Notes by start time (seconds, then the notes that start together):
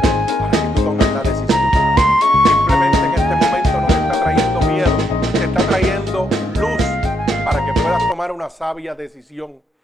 Already playing: G#5
0.02 G#1 C4 D#4 G#4 C5, kick, snare, closed hi-hat
0.27 C4 D#4 G#4 A#4, closed hi-hat
0.40 G#1
0.52 D#2 C4 D#4 G#4 D#5, snare, closed hi-hat
0.75 G#2 C4 D#4 G#4 C5, kick, closed hi-hat
0.98 C4 D#4 G#4 D#5, kick, snare, closed hi-hat
1.24 G#1 C4 D#4 G#4 D#5, kick, closed hi-hat
1.48 C2 C4 D#4 G#4 C5 A#5, snare, closed hi-hat
1.73 C#2 C#4 F4 G#4 D#5, kick, snare, closed hi-hat
1.97 C6, kick, snare, closed hi-hat
2.20 C#4 F4 G#4 D#5 C#6, closed hi-hat
2.34 C#2
2.45 G#1 C#4 F4 G#4 D#5, snare, closed hi-hat
2.69 C#3 C#4 F4 G#4 F5 A#5, kick, closed hi-hat
2.92 C#4 F4 G#4 D#5, kick, snare, closed hi-hat
3.16 D#2 C#4 F4 G#4 D#5 G#5, kick, closed hi-hat
3.41 C#4 F4 G#4 F5, snare, closed hi-hat
3.53 muted fretless electric bass stroke
3.63 C#2 C#4 F4 G#4 D#5, kick, snare, closed hi-hat
3.67 G5
3.87 D#2 A#3 D#4 G4 D#5, kick, snare, closed hi-hat
4.12 A#3 D#4 G4 C#5, closed hi-hat
4.26 D#2
4.35 A#1 A#3 D#4 G4 C5, snare, closed hi-hat
4.60 D#3 A#3 D#4 G4 D#5, kick, closed hi-hat
4.85 G#1 C4 D#4 G#4 D#5, kick, snare
4.98 snare
5.09 A#1 C4 D#4 G#4 D#5
5.22 snare
5.34 C2 C4 D#4 G#4 D#5, snare
5.58 G1 C4 D#4 G#4 D#5, snare
5.70 snare
5.81 G#1 C4 F4 G#4 D#5, kick, snare, closed hi-hat
6.06 C4 F4 G#4 D#5, closed hi-hat
6.18 C2
6.30 G#2 C4 F4 G#4 D#5, snare, closed hi-hat
6.54 D#2 C4 F4 G#4 A#4 D#5, kick, closed hi-hat
6.77 C2 C4 F4 G#4 D#5 F5, kick, snare, closed hi-hat
7.02 G#1 C4 F4 G#4 D#5 G5, kick, closed hi-hat
7.18 G#5
7.28 C4 F4 G#4 D#5 F5, snare, closed hi-hat
7.51 G#1 C4 F4 G#4 C5, kick, closed hi-hat
7.56 A#5
7.76 A#1 A#3 F4 G#4 D5, kick, snare, closed hi-hat
7.99 A#3 F4 G#4 D5, closed hi-hat